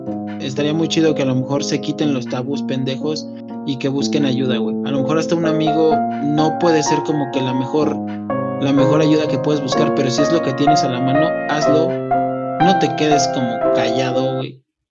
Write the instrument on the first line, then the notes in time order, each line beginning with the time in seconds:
grand piano
0.07 G#2
0.57 G#3
1.07 C4
1.56 G#3
2.03 A#2
2.53 A#3
3.00 C#4
3.50 A#3
3.99 A2
4.47 A3
4.96 C4
5.43 A3 D#5
5.67 F5
5.91 A#2 F5
6.38 C#4 G5
6.62 G#5
6.86 F4 A#5
7.33 C#4
7.82 G#2
8.30 C3 C#5
8.77 D#3 D#4 G#4 C5
9.27 C4
9.72 F4 A#4 C#5
9.76 A#2
10.18 D#5
10.22 C#4
10.67 F5
10.71 F3
11.15 D#5
11.19 C#4
11.61 G4 E5
11.66 C3 C5
12.11 C4 F5
12.60 E3 G5
13.11 C4 F5
13.61 E4 G4 C5 E5
14.14 C4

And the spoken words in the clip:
estaría muy chido que a lo mejor se quiten los tabús pendejos y que busquen ayuda, güey. A lo mejor hasta un amigo no puede ser como que la mejor, la mejor ayuda que puedes buscar, pero si es lo que tienes a la mano, hazlo. No te quedes como callado, güey.